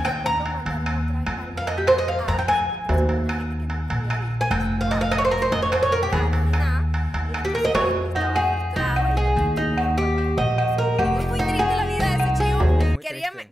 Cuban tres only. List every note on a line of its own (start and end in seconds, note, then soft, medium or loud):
0.05 0.25 G5 medium
0.26 0.38 A#5 loud
1.57 1.67 F5 medium
1.67 1.77 D#5 medium
1.78 1.87 G4 medium
1.88 1.97 C5 loud
1.98 2.08 D#5 medium
2.08 2.28 F5 medium
2.28 2.38 A#5 loud
2.39 2.48 G5 medium
2.48 3.25 G#5 medium
4.41 4.50 G#5 loud
4.51 4.79 G5 medium
4.81 4.91 F5 medium
4.91 5.01 D#5 loud
5.01 5.11 F5 loud
5.11 5.18 D#5 loud
5.18 5.24 C#5 loud
5.25 5.31 C5 medium
5.31 5.42 A#4 loud
5.42 5.52 C5 medium
5.52 5.62 D#5 loud
5.62 5.72 C#5 medium
5.72 5.82 C5 medium
5.83 5.92 C#5 medium
5.92 6.02 A#4 loud
6.03 6.12 G4 medium
6.13 6.25 G#4 medium
7.45 7.54 G4 medium
7.55 7.65 A#4 medium
7.65 7.74 D#5 loud
7.75 7.87 C#5 loud
8.16 8.35 D#4 medium
8.36 8.75 G#4 medium
8.76 9.15 D#4 medium
9.17 9.56 G#4 medium
9.57 9.96 D#4 medium
9.98 10.37 G4 medium
10.38 10.77 D#5 medium
10.78 10.98 A#4 medium
10.99 11.38 G4 medium
11.39 11.59 D#4 medium
11.59 11.98 G#4 medium
12.00 12.39 D#4 medium
12.40 12.79 G#4 medium
12.80 12.96 D#4 medium